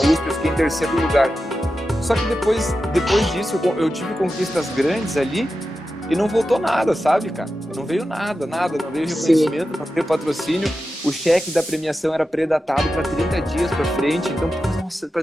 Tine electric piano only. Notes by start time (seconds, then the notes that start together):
Already playing: F4
0.02 B3 C#4 E4 G#4 C#5
0.43 B3 C#4 E4 G#4 B4
0.81 B3 C#4 E4 G#4 C#5
0.96 B3 C#4 E4 G#4 C#5
2.14 B3 D4 F#4 A4 D5
2.55 B3 D4 F#4 A4 E5
2.94 B3 D4 F#4 A4 E5
3.08 B3 D4 F#4 A4 B4
4.00 B3 D4 F#4 A4 C#5
4.25 A#3 C#4 D#4
4.30 F#4 C#5
6.02 A#4 F#5
6.14 C5 G#5
6.29 A#4 F#5
6.37 A#3 C#4 F4
6.43 G#4 C5
6.51 C#5
8.50 B3 C#4 E4
8.55 G#4 C5
8.63 C#5
10.13 D#4 B4
10.39 E4 C#5
10.54 G#4 E5
12.76 A#3 C#4 D#4 F#4 C#5
13.17 A#3 C#4 D#4 F#4 D#5
13.56 A#3 C#4 D#4 F#4 C#5
13.70 A#3 C#4 D#4 F#4 C5
14.37 D#5 C6
14.64 C#5 A#5
14.78 A#4 F#5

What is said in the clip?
USP, eu fiquei em terceiro lugar. Só que depois, depois disso eu, eu tive conquistas grandes ali, e não voltou nada, sabe, cara? Não veio nada, nada, não veio reconhecimento, Sim. não veio patrocínio. O cheque da premiação era predatado para 30 dias para frente, então, pô, nossa, para